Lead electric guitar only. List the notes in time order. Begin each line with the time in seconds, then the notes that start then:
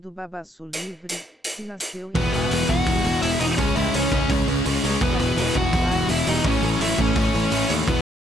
2.16 B3 B4
2.34 B3 B4
2.69 F#4 F#5
3.22 E4 E5
3.41 D#4 D#5
3.58 C#4 C#5
3.75 E4 E5
3.95 C#4 C#5
5.02 B3 B4
5.20 B3 B4
5.56 F#4 F#5
6.10 E4 E5
6.28 D#4 D#5
6.47 C#4 C#5
6.82 E4 E5
7.01 C#4 C#5
7.89 B3 B4